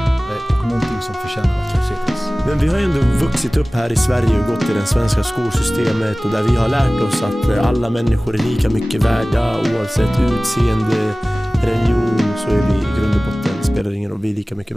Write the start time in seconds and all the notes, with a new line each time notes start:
Already playing: B1 E4
0.06 kick, closed hi-hat
0.18 G4, closed hi-hat
0.40 closed hi-hat
0.49 A1, kick, closed hi-hat
0.63 F4
0.70 F#4, closed hi-hat
0.80 snare, closed hi-hat
1.02 closed hi-hat
1.14 F#4, closed hi-hat
1.33 closed hi-hat
1.44 G#1 F4, kick, closed hi-hat
1.65 closed hi-hat
1.75 F#4, kick, closed hi-hat
1.96 closed hi-hat
2.06 F#3 G#3 B3 D#4 G#4, snare, closed hi-hat
2.27 closed hi-hat
2.39 G#1, closed hi-hat
2.59 kick, closed hi-hat
2.68 C#2 D#4, closed hi-hat
2.73 C#4
2.92 closed hi-hat
3.00 B1 F3 G#3 B3 C#4 G#4, kick, closed hi-hat
3.22 closed hi-hat
3.32 snare, closed hi-hat
3.53 kick, closed hi-hat
3.65 closed hi-hat
3.85 closed hi-hat
3.96 F#1 F#4, kick, closed hi-hat
4.17 closed hi-hat
4.26 F#3 A#3 C#4 D#4 G#4, kick, closed hi-hat
4.49 closed hi-hat
4.60 C#4, snare, closed hi-hat
4.80 closed hi-hat
4.91 G#1 D#4, kick, closed hi-hat
5.12 kick, closed hi-hat
5.23 F#4, closed hi-hat
5.45 closed hi-hat
5.54 F#1 F#3 A#3 C#4 D#4 A#4, kick, closed hi-hat
5.75 closed hi-hat
5.85 snare, closed hi-hat
6.07 closed hi-hat
6.18 G#4, closed hi-hat
6.38 closed hi-hat
6.48 E1, kick, closed hi-hat
6.69 closed hi-hat
6.80 F#3 B3 D4 E4 B4, kick, closed hi-hat
6.86 G#3
7.01 closed hi-hat
7.12 snare, closed hi-hat
7.32 closed hi-hat
7.43 E1 G#3 B3 D4 E4 B4, kick, closed hi-hat
7.64 kick, closed hi-hat
7.75 closed hi-hat
7.97 closed hi-hat
8.07 A1, kick, closed hi-hat
8.27 closed hi-hat
8.37 G#3 B3 D4 E4 F#4, snare, closed hi-hat
8.59 kick, closed hi-hat
8.70 closed hi-hat
8.90 closed hi-hat
9.01 A1 G3 A3 C4 E4 G4 A4, kick, closed hi-hat
9.22 closed hi-hat
9.32 E4, kick, closed hi-hat
9.54 closed hi-hat
9.64 D4, snare, closed hi-hat
9.84 closed hi-hat
9.95 B1 G3 A3 C4 E4 B4, kick, closed hi-hat
10.16 kick, closed hi-hat
10.28 G4, closed hi-hat
10.50 closed hi-hat
10.59 A1, kick, closed hi-hat
10.80 F#4, closed hi-hat
10.90 snare, closed hi-hat
11.12 closed hi-hat
11.23 G1 F#4, closed hi-hat
11.44 closed hi-hat
11.54 G#1 F4, kick, closed hi-hat
11.76 closed hi-hat
11.85 F#3 G#3 B3 D#4 F#4 G#4, kick, closed hi-hat
12.07 closed hi-hat
12.18 D#4, snare, closed hi-hat
12.38 closed hi-hat
12.48 B1 F3 G#3 B3 C#4 G#4, closed hi-hat
12.70 kick, closed hi-hat
12.81 C#2 C#4, closed hi-hat
13.03 closed hi-hat
13.13 C#2, kick, closed hi-hat
13.33 closed hi-hat
13.43 G#3 B3 C#4 D#4 G#4, snare, closed hi-hat
13.49 F3
13.64 kick, closed hi-hat
13.76 closed hi-hat